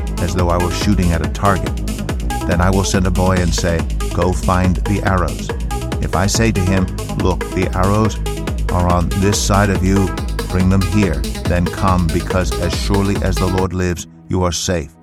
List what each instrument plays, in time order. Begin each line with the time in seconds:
0.07 detuned saw bass G#1, closed hi-hat
0.17 detuned saw bass G#1, synth arpeggio sound A3, open hi-hat
0.28 detuned saw bass G#1, synth arpeggio sound G#3, closed hi-hat
0.38 synth arpeggio sound A3, kick, closed hi-hat
0.50 detuned saw bass G#1, closed hi-hat
0.60 detuned saw bass G#1, synth arpeggio sound G#4, open hi-hat
0.71 detuned saw bass G#1, synth arpeggio sound E4, closed hi-hat
0.81 synth arpeggio sound G#3, kick, closed hi-hat
0.92 detuned saw bass B1, closed hi-hat
1.02 detuned saw bass B1, synth arpeggio sound A3, open hi-hat
1.13 detuned saw bass B1, synth arpeggio sound G#3, closed hi-hat
1.24 synth arpeggio sound A3, kick, closed hi-hat
1.35 detuned saw bass G#1, closed hi-hat
1.45 detuned saw bass G#1, synth arpeggio sound G#4, open hi-hat
1.56 detuned saw bass G#1, synth arpeggio sound E4, closed hi-hat
1.66 synth arpeggio sound G#3, kick, closed hi-hat
1.77 detuned saw bass G#1, closed hi-hat
1.88 detuned saw bass G#1, synth arpeggio sound A3, open hi-hat
1.98 detuned saw bass G#1, synth arpeggio sound G#3, closed hi-hat
2.09 synth arpeggio sound A3, kick, closed hi-hat
2.20 detuned saw bass B1, closed hi-hat
2.30 detuned saw bass B1, synth arpeggio sound G#4, open hi-hat
2.41 detuned saw bass B1, synth arpeggio sound E4, closed hi-hat
2.51 synth arpeggio sound G#3, kick, closed hi-hat
2.62 detuned saw bass G#1, closed hi-hat
2.73 detuned saw bass G#1, synth arpeggio sound G#3, open hi-hat
2.84 detuned saw bass G#1, synth arpeggio sound A3, closed hi-hat
2.94 synth arpeggio sound G#3, kick, closed hi-hat
3.05 detuned saw bass G#1, closed hi-hat
3.15 detuned saw bass G#1, synth arpeggio sound G#3, open hi-hat
3.26 detuned saw bass G#1, synth arpeggio sound G#3, closed hi-hat
3.36 synth arpeggio sound G#3, kick, closed hi-hat, crash
3.47 detuned saw bass G#1, closed hi-hat
3.58 detuned saw bass G#1, synth arpeggio sound A3, cross-stick, open hi-hat
3.69 detuned saw bass G#1, synth arpeggio sound G#3, closed hi-hat
3.79 synth arpeggio sound A3, kick, closed hi-hat
3.90 detuned saw bass G#1, closed hi-hat
4.00 detuned saw bass G#1, synth arpeggio sound G#4, open hi-hat
4.11 detuned saw bass G#1, synth arpeggio sound E4, closed hi-hat
4.22 synth arpeggio sound G#3, kick, cross-stick, closed hi-hat
4.32 detuned saw bass B1, closed hi-hat
4.43 detuned saw bass B1, synth arpeggio sound A3, open hi-hat
4.54 detuned saw bass B1, synth arpeggio sound G#3, closed hi-hat
4.64 synth arpeggio sound A3, kick, closed hi-hat
4.75 detuned saw bass G#1, closed hi-hat
4.85 detuned saw bass G#1, synth arpeggio sound G#4, cross-stick, open hi-hat
4.96 detuned saw bass G#1, synth arpeggio sound E4, closed hi-hat
5.07 synth arpeggio sound G#3, kick, closed hi-hat
5.18 detuned saw bass G#1, closed hi-hat
5.28 detuned saw bass G#1, synth arpeggio sound A3, open hi-hat
5.39 detuned saw bass G#1, synth arpeggio sound G#3, closed hi-hat
5.49 synth arpeggio sound A3, kick, cross-stick, closed hi-hat
5.60 detuned saw bass B1, closed hi-hat
5.71 detuned saw bass B1, synth arpeggio sound G#4, open hi-hat
5.81 detuned saw bass B1, synth arpeggio sound E4, closed hi-hat
5.92 synth arpeggio sound G#3, kick, closed hi-hat
6.03 detuned saw bass G#1, closed hi-hat
6.13 detuned saw bass G#1, synth arpeggio sound A3, cross-stick, open hi-hat
6.24 detuned saw bass G#1, synth arpeggio sound G#3, closed hi-hat
6.34 synth arpeggio sound A3, kick, closed hi-hat
6.45 detuned saw bass G#1, closed hi-hat
6.56 detuned saw bass G#1, synth arpeggio sound G#4, open hi-hat
6.67 detuned saw bass G#1, synth arpeggio sound E4, closed hi-hat
6.77 synth arpeggio sound G#3, kick, cross-stick, closed hi-hat
6.88 detuned saw bass G#1, closed hi-hat
6.98 detuned saw bass G#1, synth arpeggio sound A3, open hi-hat
7.09 detuned saw bass G#1, synth arpeggio sound G#3, closed hi-hat
7.19 synth arpeggio sound A3, kick, closed hi-hat
7.30 detuned saw bass G#1, closed hi-hat
7.41 detuned saw bass G#1, synth arpeggio sound G#4, cross-stick, open hi-hat
7.52 detuned saw bass G#1, synth arpeggio sound E4, closed hi-hat
7.62 synth arpeggio sound G#3, kick, closed hi-hat
7.73 detuned saw bass B1, closed hi-hat
7.83 detuned saw bass B1, synth arpeggio sound A3, open hi-hat
7.94 detuned saw bass B1, synth arpeggio sound G#3, closed hi-hat
8.05 synth arpeggio sound A3, kick, cross-stick, closed hi-hat
8.16 detuned saw bass G#1, closed hi-hat
8.26 detuned saw bass G#1, synth arpeggio sound G#4, open hi-hat
8.37 detuned saw bass G#1, synth arpeggio sound E4, closed hi-hat
8.47 synth arpeggio sound G#3, kick, closed hi-hat
8.58 detuned saw bass G#1, closed hi-hat
8.68 detuned saw bass G#1, synth arpeggio sound A3, cross-stick, open hi-hat
8.79 detuned saw bass G#1, synth arpeggio sound G#3, closed hi-hat
8.90 synth arpeggio sound A3, kick, closed hi-hat
9.01 detuned saw bass B1, closed hi-hat
9.11 detuned saw bass B1, synth arpeggio sound G#4, open hi-hat
9.22 detuned saw bass B1, synth arpeggio sound E4, closed hi-hat
9.32 synth arpeggio sound G#3, kick, cross-stick, closed hi-hat
9.43 detuned saw bass G#1, closed hi-hat
9.54 detuned saw bass G#1, synth arpeggio sound A3, open hi-hat
9.64 detuned saw bass G#1, synth arpeggio sound G#3, closed hi-hat
9.75 synth arpeggio sound A3, kick, closed hi-hat
9.86 detuned saw bass G#1, closed hi-hat
9.96 detuned saw bass G#1, synth arpeggio sound G#4, cross-stick, open hi-hat
10.07 detuned saw bass G#1, synth arpeggio sound E4, closed hi-hat
10.17 synth arpeggio sound G#3, kick, closed hi-hat, tambourine
10.28 detuned saw bass G#1, closed hi-hat, tambourine
10.39 detuned saw bass G#1, synth arpeggio sound A3, cross-stick, open hi-hat, tambourine
10.49 detuned saw bass G#1, synth arpeggio sound G#3, closed hi-hat, tambourine
10.60 synth arpeggio sound A3, kick, closed hi-hat, tambourine
10.71 detuned saw bass G#1, closed hi-hat
10.81 detuned saw bass G#1, synth arpeggio sound G#4, open hi-hat, tambourine
10.92 detuned saw bass G#1, synth arpeggio sound E4, closed hi-hat, tambourine
11.02 synth arpeggio sound G#3, kick, cross-stick, closed hi-hat, tambourine
11.13 detuned saw bass B1, closed hi-hat, tambourine
11.24 detuned saw bass B1, synth arpeggio sound A3, open hi-hat, tambourine
11.35 detuned saw bass B1, synth arpeggio sound G#3, closed hi-hat, tambourine
11.45 synth arpeggio sound A3, kick, closed hi-hat, tambourine
11.56 detuned saw bass G#1, closed hi-hat
11.66 detuned saw bass G#1, synth arpeggio sound G#4, cross-stick, open hi-hat, tambourine
11.77 detuned saw bass G#1, synth arpeggio sound E4, closed hi-hat, tambourine
11.88 synth arpeggio sound G#3, kick, closed hi-hat, tambourine
11.99 detuned saw bass G#1, closed hi-hat, tambourine
12.09 detuned saw bass G#1, synth arpeggio sound A3, open hi-hat, tambourine
12.20 detuned saw bass G#1, synth arpeggio sound G#3, closed hi-hat, tambourine
12.30 synth arpeggio sound A3, kick, cross-stick, closed hi-hat, tambourine
12.41 detuned saw bass B1, closed hi-hat
12.51 detuned saw bass B1, synth arpeggio sound G#4, open hi-hat, tambourine
12.62 detuned saw bass B1, synth arpeggio sound E4, closed hi-hat, tambourine
12.73 synth arpeggio sound G#3, kick, closed hi-hat, tambourine
12.84 detuned saw bass G#1, closed hi-hat, tambourine
12.94 detuned saw bass G#1, synth arpeggio sound A3, cross-stick, open hi-hat, tambourine
13.05 detuned saw bass G#1, synth arpeggio sound G#3, closed hi-hat, tambourine
13.15 synth arpeggio sound A3, kick, closed hi-hat, tambourine
13.26 detuned saw bass G#1, closed hi-hat
13.37 detuned saw bass G#1, synth arpeggio sound G#4, open hi-hat, tambourine
13.47 detuned saw bass G#1, synth arpeggio sound E4, closed hi-hat, tambourine
13.58 synth arpeggio sound G#3, kick, cross-stick, closed hi-hat, tambourine